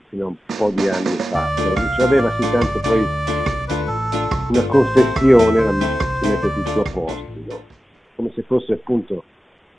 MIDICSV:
0, 0, Header, 1, 7, 480
1, 0, Start_track
1, 0, Tempo, 423729
1, 1526, Time_signature, 4, 2, 24, 8
1, 10152, End_track
2, 0, Start_track
2, 0, Title_t, "Melodica"
2, 0, Program_c, 0, 22
2, 1527, Note_on_c, 0, 74, 111
2, 1973, Note_off_c, 0, 74, 0
2, 1995, Note_on_c, 0, 77, 106
2, 2473, Note_on_c, 0, 74, 103
2, 2495, Note_off_c, 0, 77, 0
2, 3173, Note_off_c, 0, 74, 0
2, 3210, Note_on_c, 0, 74, 106
2, 4131, Note_off_c, 0, 74, 0
2, 4168, Note_on_c, 0, 71, 86
2, 4390, Note_on_c, 0, 69, 92
2, 4403, Note_off_c, 0, 71, 0
2, 5090, Note_off_c, 0, 69, 0
2, 5350, Note_on_c, 0, 72, 99
2, 5843, Note_on_c, 0, 76, 95
2, 5851, Note_off_c, 0, 72, 0
2, 6322, Note_on_c, 0, 72, 92
2, 6337, Note_off_c, 0, 76, 0
2, 7277, Note_on_c, 0, 74, 93
2, 7311, Note_off_c, 0, 72, 0
2, 7726, Note_off_c, 0, 74, 0
2, 10152, End_track
3, 0, Start_track
3, 0, Title_t, "Upright piano"
3, 0, Program_c, 1, 0
3, 1782, Note_on_c, 1, 62, 86
3, 1790, Note_on_c, 1, 65, 77
3, 1797, Note_on_c, 1, 69, 99
3, 1931, Note_off_c, 1, 62, 0
3, 1935, Note_off_c, 1, 65, 0
3, 1938, Note_off_c, 1, 69, 0
3, 2265, Note_on_c, 1, 62, 85
3, 2273, Note_on_c, 1, 65, 85
3, 2279, Note_on_c, 1, 69, 101
3, 2413, Note_off_c, 1, 62, 0
3, 2416, Note_off_c, 1, 65, 0
3, 2419, Note_off_c, 1, 69, 0
3, 2496, Note_on_c, 1, 65, 24
3, 2496, Note_on_c, 1, 69, 26
3, 2543, Note_off_c, 1, 65, 0
3, 2543, Note_off_c, 1, 69, 0
3, 2747, Note_on_c, 1, 62, 83
3, 2752, Note_on_c, 1, 65, 78
3, 2760, Note_on_c, 1, 69, 93
3, 2893, Note_off_c, 1, 62, 0
3, 2896, Note_off_c, 1, 65, 0
3, 2900, Note_off_c, 1, 69, 0
3, 3231, Note_on_c, 1, 62, 89
3, 3236, Note_on_c, 1, 65, 80
3, 3244, Note_on_c, 1, 69, 105
3, 3375, Note_off_c, 1, 62, 0
3, 3378, Note_off_c, 1, 65, 0
3, 3382, Note_off_c, 1, 69, 0
3, 3706, Note_on_c, 1, 62, 89
3, 3712, Note_on_c, 1, 65, 82
3, 3720, Note_on_c, 1, 69, 97
3, 3852, Note_off_c, 1, 62, 0
3, 3855, Note_off_c, 1, 65, 0
3, 3859, Note_off_c, 1, 69, 0
3, 4188, Note_on_c, 1, 62, 93
3, 4192, Note_on_c, 1, 65, 79
3, 4201, Note_on_c, 1, 69, 99
3, 4333, Note_off_c, 1, 62, 0
3, 4335, Note_off_c, 1, 65, 0
3, 4340, Note_off_c, 1, 69, 0
3, 4418, Note_on_c, 1, 69, 27
3, 4421, Note_on_c, 1, 65, 23
3, 4463, Note_off_c, 1, 69, 0
3, 4465, Note_off_c, 1, 65, 0
3, 4667, Note_on_c, 1, 62, 82
3, 4675, Note_on_c, 1, 65, 78
3, 4683, Note_on_c, 1, 69, 91
3, 4812, Note_off_c, 1, 62, 0
3, 4816, Note_off_c, 1, 65, 0
3, 4820, Note_off_c, 1, 69, 0
3, 5145, Note_on_c, 1, 62, 86
3, 5150, Note_on_c, 1, 65, 78
3, 5161, Note_on_c, 1, 69, 91
3, 5291, Note_off_c, 1, 62, 0
3, 5293, Note_off_c, 1, 65, 0
3, 5299, Note_off_c, 1, 69, 0
3, 5620, Note_on_c, 1, 60, 89
3, 5624, Note_on_c, 1, 64, 83
3, 5634, Note_on_c, 1, 69, 97
3, 5769, Note_off_c, 1, 60, 0
3, 5770, Note_off_c, 1, 64, 0
3, 5775, Note_off_c, 1, 69, 0
3, 6100, Note_on_c, 1, 60, 86
3, 6107, Note_on_c, 1, 64, 81
3, 6115, Note_on_c, 1, 69, 98
3, 6248, Note_off_c, 1, 60, 0
3, 6252, Note_off_c, 1, 64, 0
3, 6255, Note_off_c, 1, 69, 0
3, 6327, Note_on_c, 1, 64, 23
3, 6332, Note_on_c, 1, 69, 27
3, 6377, Note_off_c, 1, 64, 0
3, 6379, Note_off_c, 1, 69, 0
3, 6581, Note_on_c, 1, 60, 93
3, 6586, Note_on_c, 1, 64, 86
3, 6595, Note_on_c, 1, 69, 101
3, 6729, Note_off_c, 1, 60, 0
3, 6731, Note_off_c, 1, 64, 0
3, 6736, Note_off_c, 1, 69, 0
3, 7055, Note_on_c, 1, 60, 82
3, 7062, Note_on_c, 1, 64, 82
3, 7069, Note_on_c, 1, 69, 94
3, 7206, Note_off_c, 1, 60, 0
3, 7209, Note_off_c, 1, 64, 0
3, 7213, Note_off_c, 1, 69, 0
3, 7534, Note_on_c, 1, 62, 84
3, 7541, Note_on_c, 1, 65, 83
3, 7549, Note_on_c, 1, 69, 89
3, 7685, Note_off_c, 1, 62, 0
3, 7689, Note_off_c, 1, 65, 0
3, 7693, Note_off_c, 1, 69, 0
3, 8014, Note_on_c, 1, 62, 94
3, 8022, Note_on_c, 1, 65, 82
3, 8026, Note_on_c, 1, 69, 101
3, 8166, Note_off_c, 1, 62, 0
3, 8169, Note_off_c, 1, 65, 0
3, 8171, Note_off_c, 1, 69, 0
3, 8492, Note_on_c, 1, 62, 87
3, 8499, Note_on_c, 1, 65, 81
3, 8506, Note_on_c, 1, 69, 89
3, 8645, Note_off_c, 1, 62, 0
3, 8648, Note_off_c, 1, 65, 0
3, 8652, Note_off_c, 1, 69, 0
3, 8970, Note_on_c, 1, 62, 95
3, 8979, Note_on_c, 1, 65, 87
3, 8983, Note_on_c, 1, 69, 97
3, 9124, Note_off_c, 1, 62, 0
3, 9129, Note_off_c, 1, 65, 0
3, 9131, Note_off_c, 1, 69, 0
3, 10152, End_track
4, 0, Start_track
4, 0, Title_t, "Clean electric guitar"
4, 0, Program_c, 2, 27
4, 1781, Note_on_c, 2, 57, 80
4, 1784, Note_on_c, 2, 62, 76
4, 1794, Note_on_c, 2, 65, 80
4, 1899, Note_off_c, 2, 57, 0
4, 1901, Note_off_c, 2, 62, 0
4, 1906, Note_off_c, 2, 65, 0
4, 2271, Note_on_c, 2, 57, 79
4, 2277, Note_on_c, 2, 62, 83
4, 2282, Note_on_c, 2, 65, 94
4, 2384, Note_off_c, 2, 57, 0
4, 2387, Note_off_c, 2, 62, 0
4, 2390, Note_off_c, 2, 65, 0
4, 2751, Note_on_c, 2, 57, 73
4, 2758, Note_on_c, 2, 62, 78
4, 2759, Note_on_c, 2, 65, 88
4, 2864, Note_off_c, 2, 57, 0
4, 2867, Note_off_c, 2, 62, 0
4, 2868, Note_off_c, 2, 65, 0
4, 3227, Note_on_c, 2, 57, 87
4, 3237, Note_on_c, 2, 62, 91
4, 3241, Note_on_c, 2, 65, 96
4, 3342, Note_off_c, 2, 57, 0
4, 3347, Note_off_c, 2, 62, 0
4, 3349, Note_off_c, 2, 65, 0
4, 3713, Note_on_c, 2, 57, 77
4, 3716, Note_on_c, 2, 62, 86
4, 3721, Note_on_c, 2, 65, 85
4, 3825, Note_off_c, 2, 57, 0
4, 3826, Note_off_c, 2, 62, 0
4, 3829, Note_off_c, 2, 65, 0
4, 4198, Note_on_c, 2, 57, 82
4, 4198, Note_on_c, 2, 62, 88
4, 4205, Note_on_c, 2, 65, 83
4, 4307, Note_off_c, 2, 57, 0
4, 4307, Note_off_c, 2, 62, 0
4, 4311, Note_off_c, 2, 65, 0
4, 4683, Note_on_c, 2, 57, 76
4, 4689, Note_on_c, 2, 62, 77
4, 4698, Note_on_c, 2, 65, 91
4, 4789, Note_off_c, 2, 57, 0
4, 4792, Note_off_c, 2, 62, 0
4, 4797, Note_off_c, 2, 65, 0
4, 5152, Note_on_c, 2, 57, 83
4, 5160, Note_on_c, 2, 62, 86
4, 5168, Note_on_c, 2, 65, 92
4, 5263, Note_off_c, 2, 57, 0
4, 5268, Note_off_c, 2, 62, 0
4, 5271, Note_off_c, 2, 65, 0
4, 5631, Note_on_c, 2, 57, 79
4, 5639, Note_on_c, 2, 60, 85
4, 5645, Note_on_c, 2, 64, 94
4, 5743, Note_off_c, 2, 57, 0
4, 5747, Note_off_c, 2, 60, 0
4, 5750, Note_off_c, 2, 64, 0
4, 6111, Note_on_c, 2, 57, 89
4, 6117, Note_on_c, 2, 60, 84
4, 6124, Note_on_c, 2, 64, 87
4, 6223, Note_off_c, 2, 57, 0
4, 6226, Note_off_c, 2, 60, 0
4, 6229, Note_off_c, 2, 64, 0
4, 6582, Note_on_c, 2, 57, 85
4, 6587, Note_on_c, 2, 60, 89
4, 6595, Note_on_c, 2, 64, 93
4, 6698, Note_off_c, 2, 57, 0
4, 6700, Note_off_c, 2, 60, 0
4, 6704, Note_off_c, 2, 64, 0
4, 7069, Note_on_c, 2, 57, 83
4, 7074, Note_on_c, 2, 60, 89
4, 7079, Note_on_c, 2, 64, 96
4, 7181, Note_off_c, 2, 57, 0
4, 7184, Note_off_c, 2, 60, 0
4, 7187, Note_off_c, 2, 64, 0
4, 7545, Note_on_c, 2, 57, 81
4, 7554, Note_on_c, 2, 65, 96
4, 7556, Note_on_c, 2, 62, 76
4, 7659, Note_off_c, 2, 57, 0
4, 7664, Note_off_c, 2, 65, 0
4, 7665, Note_off_c, 2, 62, 0
4, 8018, Note_on_c, 2, 57, 83
4, 8032, Note_on_c, 2, 62, 83
4, 8034, Note_on_c, 2, 65, 97
4, 8136, Note_off_c, 2, 57, 0
4, 8143, Note_off_c, 2, 62, 0
4, 8144, Note_off_c, 2, 65, 0
4, 8504, Note_on_c, 2, 57, 76
4, 8513, Note_on_c, 2, 62, 85
4, 8518, Note_on_c, 2, 65, 92
4, 8619, Note_off_c, 2, 57, 0
4, 8624, Note_off_c, 2, 62, 0
4, 8626, Note_off_c, 2, 65, 0
4, 8979, Note_on_c, 2, 57, 87
4, 8991, Note_on_c, 2, 65, 94
4, 8992, Note_on_c, 2, 62, 97
4, 9097, Note_off_c, 2, 57, 0
4, 9104, Note_off_c, 2, 62, 0
4, 9104, Note_off_c, 2, 65, 0
4, 10152, End_track
5, 0, Start_track
5, 0, Title_t, "Fingered electric bass"
5, 0, Program_c, 3, 33
5, 1522, Note_on_c, 3, 38, 92
5, 1932, Note_off_c, 3, 38, 0
5, 2001, Note_on_c, 3, 36, 85
5, 2223, Note_off_c, 3, 36, 0
5, 2263, Note_on_c, 3, 35, 89
5, 2452, Note_off_c, 3, 35, 0
5, 2481, Note_on_c, 3, 33, 88
5, 2891, Note_off_c, 3, 33, 0
5, 2964, Note_on_c, 3, 31, 94
5, 3185, Note_off_c, 3, 31, 0
5, 3214, Note_on_c, 3, 36, 91
5, 3406, Note_off_c, 3, 36, 0
5, 3442, Note_on_c, 3, 38, 95
5, 3851, Note_off_c, 3, 38, 0
5, 3920, Note_on_c, 3, 36, 84
5, 4142, Note_off_c, 3, 36, 0
5, 4180, Note_on_c, 3, 38, 82
5, 4369, Note_off_c, 3, 38, 0
5, 4400, Note_on_c, 3, 33, 100
5, 4810, Note_off_c, 3, 33, 0
5, 4886, Note_on_c, 3, 36, 89
5, 5142, Note_on_c, 3, 31, 87
5, 5159, Note_off_c, 3, 36, 0
5, 5329, Note_off_c, 3, 31, 0
5, 5361, Note_on_c, 3, 33, 100
5, 5769, Note_off_c, 3, 33, 0
5, 5843, Note_on_c, 3, 36, 89
5, 6063, Note_off_c, 3, 36, 0
5, 6096, Note_on_c, 3, 40, 95
5, 6286, Note_off_c, 3, 40, 0
5, 6320, Note_on_c, 3, 38, 100
5, 6729, Note_off_c, 3, 38, 0
5, 6802, Note_on_c, 3, 36, 88
5, 7210, Note_off_c, 3, 36, 0
5, 7280, Note_on_c, 3, 38, 97
5, 7689, Note_off_c, 3, 38, 0
5, 7765, Note_on_c, 3, 36, 89
5, 7984, Note_off_c, 3, 36, 0
5, 8019, Note_on_c, 3, 35, 88
5, 8208, Note_off_c, 3, 35, 0
5, 8241, Note_on_c, 3, 33, 94
5, 8650, Note_off_c, 3, 33, 0
5, 8723, Note_on_c, 3, 31, 85
5, 8944, Note_off_c, 3, 31, 0
5, 8976, Note_on_c, 3, 36, 93
5, 9167, Note_off_c, 3, 36, 0
5, 10152, End_track
6, 0, Start_track
6, 0, Title_t, "Muted clean electric guitar strokes"
6, 2006, Note_on_c, 9, 29, 38
6, 2119, Note_off_c, 9, 29, 0
6, 5849, Note_on_c, 9, 29, 42
6, 5962, Note_off_c, 9, 29, 0
6, 10152, End_track
7, 0, Start_track
7, 0, Title_t, "Drums"
7, 558, Note_on_c, 9, 38, 57
7, 671, Note_off_c, 9, 38, 0
7, 880, Note_on_c, 9, 38, 84
7, 993, Note_off_c, 9, 38, 0
7, 1036, Note_on_c, 9, 38, 71
7, 1149, Note_off_c, 9, 38, 0
7, 1197, Note_on_c, 9, 38, 93
7, 1310, Note_off_c, 9, 38, 0
7, 1352, Note_on_c, 9, 38, 89
7, 1466, Note_off_c, 9, 38, 0
7, 1778, Note_on_c, 9, 42, 83
7, 1891, Note_off_c, 9, 42, 0
7, 1999, Note_on_c, 9, 37, 100
7, 2001, Note_on_c, 9, 36, 97
7, 2112, Note_off_c, 9, 37, 0
7, 2114, Note_off_c, 9, 36, 0
7, 2259, Note_on_c, 9, 42, 89
7, 2372, Note_off_c, 9, 42, 0
7, 2740, Note_on_c, 9, 42, 81
7, 2747, Note_on_c, 9, 37, 67
7, 2853, Note_off_c, 9, 42, 0
7, 2860, Note_off_c, 9, 37, 0
7, 2961, Note_on_c, 9, 37, 115
7, 2963, Note_on_c, 9, 36, 110
7, 3074, Note_off_c, 9, 37, 0
7, 3076, Note_off_c, 9, 36, 0
7, 3217, Note_on_c, 9, 42, 92
7, 3330, Note_off_c, 9, 42, 0
7, 3702, Note_on_c, 9, 42, 81
7, 3815, Note_off_c, 9, 42, 0
7, 3921, Note_on_c, 9, 37, 116
7, 3922, Note_on_c, 9, 36, 93
7, 4034, Note_off_c, 9, 37, 0
7, 4035, Note_off_c, 9, 36, 0
7, 4184, Note_on_c, 9, 42, 88
7, 4298, Note_off_c, 9, 42, 0
7, 4667, Note_on_c, 9, 42, 82
7, 4780, Note_off_c, 9, 42, 0
7, 4885, Note_on_c, 9, 36, 106
7, 4886, Note_on_c, 9, 37, 112
7, 4999, Note_off_c, 9, 36, 0
7, 4999, Note_off_c, 9, 37, 0
7, 5142, Note_on_c, 9, 42, 94
7, 5255, Note_off_c, 9, 42, 0
7, 5625, Note_on_c, 9, 42, 83
7, 5738, Note_off_c, 9, 42, 0
7, 5845, Note_on_c, 9, 36, 99
7, 5846, Note_on_c, 9, 37, 111
7, 5958, Note_off_c, 9, 36, 0
7, 5959, Note_off_c, 9, 37, 0
7, 6106, Note_on_c, 9, 42, 93
7, 6219, Note_off_c, 9, 42, 0
7, 6582, Note_on_c, 9, 42, 81
7, 6696, Note_off_c, 9, 42, 0
7, 6798, Note_on_c, 9, 37, 109
7, 6803, Note_on_c, 9, 36, 105
7, 6911, Note_off_c, 9, 37, 0
7, 6916, Note_off_c, 9, 36, 0
7, 7061, Note_on_c, 9, 42, 97
7, 7174, Note_off_c, 9, 42, 0
7, 7550, Note_on_c, 9, 42, 84
7, 7663, Note_off_c, 9, 42, 0
7, 7765, Note_on_c, 9, 36, 90
7, 7767, Note_on_c, 9, 37, 102
7, 7879, Note_off_c, 9, 36, 0
7, 7880, Note_off_c, 9, 37, 0
7, 8026, Note_on_c, 9, 42, 89
7, 8139, Note_off_c, 9, 42, 0
7, 8499, Note_on_c, 9, 42, 85
7, 8612, Note_off_c, 9, 42, 0
7, 8725, Note_on_c, 9, 36, 102
7, 8728, Note_on_c, 9, 38, 55
7, 8838, Note_off_c, 9, 36, 0
7, 8842, Note_off_c, 9, 38, 0
7, 8985, Note_on_c, 9, 38, 88
7, 9095, Note_off_c, 9, 38, 0
7, 9095, Note_on_c, 9, 38, 86
7, 9209, Note_off_c, 9, 38, 0
7, 10152, End_track
0, 0, End_of_file